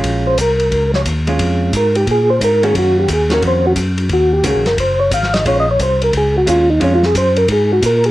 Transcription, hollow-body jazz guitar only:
X:1
M:4/4
L:1/8
Q:"Swing" 1/4=177
K:Bbm
V:1 name="Hollow-body jazz guitar"
[A,DF]2 z4 z [A,DF]- | [A,DF]2 z4 z [E,B,DG]- | [E,B,DG]2 z [E,B,DG]3 z2 | z2 [E,B,DG] z4 z |
[A,DF] z4 z [A,DF] z | [A,DF] z6 z |]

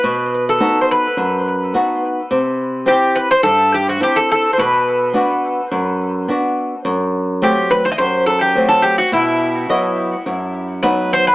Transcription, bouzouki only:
X:1
M:4/4
L:1/16
Q:1/4=106
K:Bphr
V:1 name="Bouzouki"
B3 A2- A/2 c/2 B8 z2 | z4 G2 B c A2 G F G A A3/2 c/2 | B8 z8 | z4 G2 B c/2 ^d/2 c2 A G2 A G F |
E12 B2 c B |]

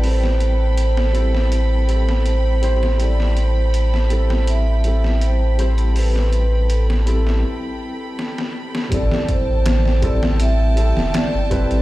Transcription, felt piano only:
X:1
M:4/4
L:1/8
Q:1/4=81
K:Am
V:1 name="Felt piano"
[G,CEA]3 [G,CEA]2 [G,CEA]2 [G,CEc] | [G,CEA]3 [G,CEA]2 [G,CEA]2 [G,CEc] | [G,CEA]3 [G,CEA] z4 | [G,CEA]3 [G,CEA]2 [G,CEA]2 [G,CEB] |]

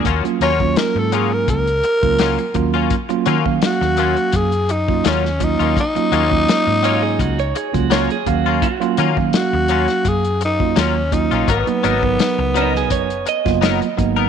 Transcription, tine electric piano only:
X:1
M:4/4
L:1/16
Q:"Swing 16ths" 1/4=84
K:Ebm
V:1 name="Tine electric piano"
z [G,B,DF] z [G,B,DF]6 z2 [G,B,DF]2 z [G,B,DF]2 | z [G,B,DF] z [G,B,Df]6 z2 [G,B,DF]2 z [G,B,DF]2 | z [G,B,DF] z [G,B,DF]6 z2 [G,B,DF]2 z [G,B,Df]2 | z [G,B,DF] z [G,B,Df]6 z2 [G,B,DF]2 z [G,B,DF]2 |
z [G,B,CE] z [G,CEB]6 z2 [G,B,CF]2 z [G,B,CE]2 |]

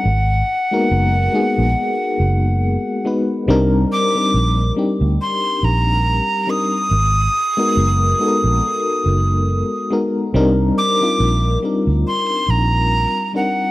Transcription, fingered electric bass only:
X:1
M:4/4
L:1/16
Q:"Swing 16ths" 1/4=70
K:Ablyd
V:1 name="Fingered electric bass" clef=bass
A,,,2 z2 _G,,,2 z B,,, z2 G,,,3 z3 | C,,2 z2 B,,,2 z D,, z2 B,,,3 z3 | A,,,2 z2 _G,,,2 z B,,, z2 G,,,3 z3 | C,,2 z2 B,,,2 z D,, z2 B,,,3 z3 |]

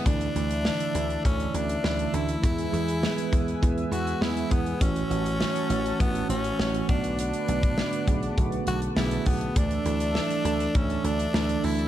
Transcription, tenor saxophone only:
X:1
M:4/4
L:1/8
Q:1/4=101
K:Dlyd
V:1 name="Tenor saxophone"
D4 C D2 E | E4 z F E B, | C4 B, C2 D | D4 z F E B, |
D4 C D2 E |]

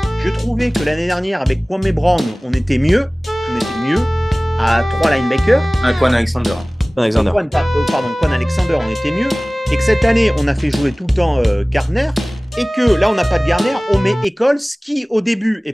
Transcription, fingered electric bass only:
X:1
M:4/4
L:1/16
Q:1/4=84
K:Em
V:1 name="Fingered electric bass" clef=bass
A,,,8 A,,, z A,,,2 z2 F,,,2 | E,,,6 E,,,2 E,,,6 E,,2 | E,,,8 E,,, z E,,,2 z2 E,,2 | C,,6 C,,2 C,,6 C,,2 |
B,,,8 B,,, z B,,,2 z2 B,,2 |]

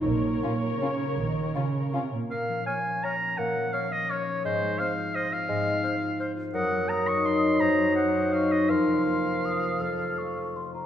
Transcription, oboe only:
X:1
M:3/4
L:1/8
Q:1/4=165
K:Bbm
V:1 name="Oboe"
z6 | z6 | f2 a2 b2 | g2 f e d2 |
c2 f2 e f- | f4- f z | g2 b d' c'2 | b2 g2 f e |
f6- | f4 z2 |]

